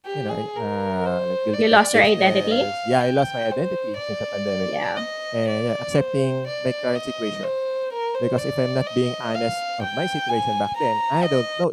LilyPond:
\new Staff \with { instrumentName = "Violin" } { \time 4/4 \key c \minor \tempo 4 = 62 g'16 aes'16 bes'8 c''8 d''8 ees''8 f''8 g''8 c''8 | d''4 ees''8 d''8 c''8 d''8 ees''8 c''8 | bes'16 c''16 d''8 ees''8 f''8 g''8 aes''8 bes''8 ees''8 | }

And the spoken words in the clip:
you know I uh like building You lost your identity? yeah I lost my identity since the pandemic. Yeah. and yeah accepting my current situation. Because if I'm not being honest of my situation back then I don't know